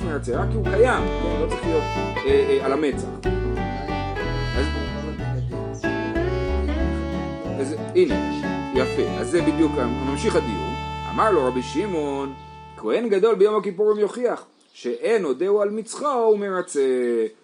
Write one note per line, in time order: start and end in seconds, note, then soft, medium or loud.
0.00 0.28 A#1 medium
0.00 0.12 C#3 medium
0.00 0.12 E3 medium
0.00 0.12 A#3 medium
0.00 0.12 C#4 medium
0.00 0.12 F#4 medium
0.33 0.85 B1 medium
0.33 0.54 B2 medium
0.33 0.54 F#3 soft
0.33 0.54 A3 medium
0.33 0.82 A3 medium
0.33 0.82 B3 medium
0.33 0.54 D4 medium
0.33 0.82 D4 medium
0.33 0.54 F#4 medium
0.33 0.82 F#4 medium
0.64 0.76 B2 medium
0.64 0.77 F#3 medium
0.64 0.77 A3 medium
0.64 0.84 D4 medium
0.64 0.77 D4 medium
0.64 0.77 F#4 medium
0.64 0.85 F#4 medium
0.85 1.46 D4 medium
0.85 1.53 A4 medium
0.97 1.49 F#1 medium
0.97 1.19 B2 medium
0.97 1.19 F#3 medium
0.97 1.19 A3 medium
0.97 1.19 D4 medium
0.97 1.19 F#4 medium
1.17 1.60 A3 medium
1.17 1.60 B3 medium
1.17 1.60 D4 medium
1.17 1.61 E4 medium
1.30 1.42 B2 medium
1.30 1.42 F#3 medium
1.30 1.42 A3 medium
1.30 1.42 D4 medium
1.30 1.42 F#4 medium
1.50 1.63 F#4 medium
1.50 1.63 B4 medium
1.62 2.15 A1 medium
1.62 1.84 D3 medium
1.62 1.84 G3 medium
1.62 1.84 D4 medium
1.62 1.84 E4 medium
1.62 2.15 A4 medium
1.62 1.84 A4 medium
1.62 2.16 D5 loud
1.94 2.06 D3 medium
1.94 2.06 G3 medium
1.94 2.43 A3 medium
1.94 2.44 D4 medium
1.94 2.06 D4 medium
1.94 2.07 E4 medium
1.94 2.44 E4 medium
1.94 2.44 G4 medium
1.94 2.07 A4 medium
2.16 2.27 G4 medium
2.16 2.28 B4 medium
2.27 2.80 E2 medium
2.27 2.48 D3 medium
2.27 2.48 G3 medium
2.27 2.48 D4 medium
2.27 2.77 E4 medium
2.27 2.49 E4 medium
2.27 2.49 A4 medium
2.27 2.77 A4 medium
2.59 2.71 D3 medium
2.59 2.71 G3 medium
2.59 2.71 D4 medium
2.59 2.71 E4 medium
2.59 2.72 A4 medium
2.91 3.18 G1 medium
2.91 3.13 D3 medium
2.91 3.13 F#3 medium
2.91 3.10 A3 medium
2.91 3.10 B3 medium
2.91 3.13 B3 medium
2.91 3.10 C#4 medium
2.91 3.13 D4 medium
2.91 3.11 F#4 medium
2.91 3.13 G4 medium
3.23 3.52 A1 medium
3.23 3.35 D3 medium
3.23 3.36 F#3 medium
3.23 3.36 B3 medium
3.23 3.54 D4 medium
3.23 3.36 D4 medium
3.23 3.57 F#4 medium
3.23 3.36 G4 medium
3.44 3.55 A3 medium
3.44 3.55 B3 medium
3.44 3.56 C#4 medium
3.44 3.56 F#4 medium
3.55 3.84 G1 medium
3.55 3.77 D3 medium
3.55 3.78 F#3 medium
3.55 3.78 B3 medium
3.55 3.86 D4 medium
3.55 3.78 D4 medium
3.55 3.78 G4 medium
3.55 3.87 G4 medium
3.88 4.17 F#1 medium
3.88 4.00 D3 medium
3.88 4.00 F#3 medium
3.88 4.00 B3 medium
3.88 4.14 D4 medium
3.88 4.01 D4 medium
3.88 4.16 G4 medium
3.88 4.01 G4 medium
4.15 4.18 E4 medium
4.15 5.13 E4 medium
4.15 4.22 G#4 medium
4.20 4.48 E1 medium
4.20 4.42 E3 medium
4.20 4.70 G#3 medium
4.20 4.42 B3 medium
4.20 4.71 B3 medium
4.20 4.43 D4 medium
4.20 4.71 D4 medium
4.20 4.71 E4 medium
4.20 4.43 G#4 medium
4.20 5.14 B4 loud
4.53 4.82 D2 medium
4.53 4.65 E3 medium
4.53 4.65 B3 medium
4.53 4.65 D4 medium
4.53 4.65 G#4 medium
4.74 5.16 G#3 medium
4.74 5.16 B3 medium
4.74 5.17 D4 medium
4.74 5.17 E4 medium
4.86 5.14 C#2 medium
4.86 5.07 E3 medium
4.86 5.07 B3 medium
4.86 5.08 D4 medium
4.86 5.08 G#4 medium
5.18 5.46 B1 medium
5.18 5.30 E3 medium
5.18 5.30 B3 medium
5.18 5.30 D4 medium
5.18 5.30 G#4 medium
5.51 5.77 A1 medium
5.51 5.72 C#3 soft
5.51 5.72 E3 medium
5.51 5.69 G3 medium
5.51 5.72 A3 medium
5.51 5.70 A3 medium
5.51 5.72 C#4 medium
5.51 5.70 C#4 medium
5.51 5.70 E4 medium
5.51 5.72 G4 medium
5.83 6.11 A1 medium
5.83 5.94 C#3 medium
5.83 5.95 E3 medium
5.83 6.02 G#3 medium
5.83 6.13 A3 medium
5.83 5.95 A3 medium
5.83 6.02 A#3 medium
5.83 5.95 C#4 medium
5.83 6.02 D4 medium
5.83 6.14 E4 medium
5.83 6.02 F4 medium
5.83 5.95 G4 medium
6.03 6.32 G3 medium
6.03 6.32 A3 medium
6.03 6.32 C#4 medium
6.03 6.32 E4 medium
6.15 6.43 B1 medium
6.15 6.37 C#3 medium
6.15 6.37 E3 medium
6.15 6.37 A3 medium
6.15 6.65 C#4 medium
6.15 6.37 C#4 medium
6.15 6.68 F#4 loud
6.15 6.37 G4 medium
6.47 6.75 C#2 medium
6.47 6.59 C#3 medium
6.47 6.59 E3 medium
6.47 6.59 A3 medium
6.47 6.59 C#4 medium
6.47 6.60 G4 medium
6.68 7.73 C#4 medium
6.68 7.73 E4 medium
6.80 7.32 D2 medium
6.80 7.01 D3 medium
6.80 7.29 D3 medium
6.80 7.29 F#3 medium
6.80 7.01 F#3 medium
6.80 7.01 A3 medium
6.80 7.01 C#4 medium
6.80 7.29 C#4 medium
6.80 7.30 E4 medium
6.80 7.01 F#4 medium
7.12 7.24 D3 medium
7.12 7.24 F#3 medium
7.12 7.24 A3 medium
7.12 7.24 C#4 medium
7.12 7.24 F#4 medium
7.44 7.97 A1 medium
7.44 7.65 D3 medium
7.44 7.66 F#3 medium
7.44 7.66 A3 medium
7.44 7.66 C#4 medium
7.44 7.66 F#4 medium
7.77 7.88 D3 medium
7.77 7.89 F#3 medium
7.77 7.89 A3 medium
7.77 7.89 C#4 medium
7.77 7.89 F#4 medium
8.10 8.62 D2 medium
8.10 8.31 D3 medium
8.10 8.59 F#3 medium
8.10 8.31 F#3 medium
8.10 8.31 A3 medium
8.10 8.31 C#4 medium
8.10 8.59 D4 medium
8.10 8.43 D4 medium
8.10 8.59 E4 medium
8.10 8.31 F#4 medium
8.10 8.40 A4 medium
8.10 8.59 C#5 medium
8.43 8.54 D3 medium
8.43 8.54 F#3 medium
8.43 8.54 A3 medium
8.43 8.76 C#4 medium
8.43 8.54 C#4 medium
8.43 8.54 F#4 medium
8.43 8.73 A4 medium
8.74 9.26 A1 medium
8.74 8.96 D3 medium
8.74 8.96 F#3 medium
8.74 8.96 A3 medium
8.74 8.96 C#4 medium
8.74 8.96 F#4 medium
8.74 8.96 A4 loud
8.74 8.98 E5 medium
8.96 9.28 F#4 medium
8.96 9.29 D5 medium
9.06 9.18 D3 medium
9.06 9.18 F#3 medium
9.06 9.18 A3 medium
9.06 9.18 C#4 medium
9.06 9.19 F#4 medium
9.34 12.76 D2 medium
9.34 12.79 D3 medium
9.39 12.77 D2 medium
9.39 12.89 D3 medium
9.39 12.89 F#3 medium
9.39 12.82 F#3 medium
9.39 12.90 A3 medium
9.39 12.78 D4 medium
9.39 12.91 F#4 medium
9.39 12.75 A4 medium
9.43 12.85 D4 medium
9.43 12.88 E4 medium
9.72 13.10 A4 soft
9.79 13.17 C#5 soft
9.88 13.26 E5 soft
9.97 13.35 A5 soft
10.07 13.45 C#6 soft
10.17 13.55 E6 soft
10.29 13.67 A6 soft